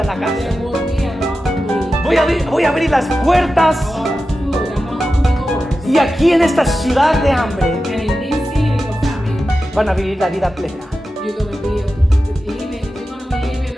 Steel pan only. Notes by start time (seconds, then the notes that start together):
Already playing: A#4 F#5
0.26 G4 E5
0.73 E4 C#5
1.21 G4 E5
1.46 A#4 F#5
1.69 B4 G5
1.92 D5 A5
2.17 D5 B5
2.64 C#5 A5
3.10 B4 G5
3.58 A4 F#5
4.05 G4 E5
4.53 F#4 D5
5.00 A4 F#5
5.25 B4 F#5
5.48 B4 G#5
5.95 C#5 A5
6.42 D5 B5
6.67 B4 G#5
7.14 B4 G#5
7.61 A#4 F#5
8.09 C#5 A#5
8.31 C#5 A5
8.40 A5
8.47 A5
8.54 A5
8.62 A5
8.69 A5
8.77 A5
8.83 A5
8.92 A5
8.97 A5
9.05 A5
9.49 F#5
10.20 E5
11.16 D5
11.64 B4
13.32 F#5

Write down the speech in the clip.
en la casa. There will be abundantly Voy a, abrir, voy a abrir las puertas a lot of food. I'm going to open the doors. y aquí en esta ciudad de hambre And in this city of famine, van a vivir la vida plena. You're going to be a, living. You're going to be living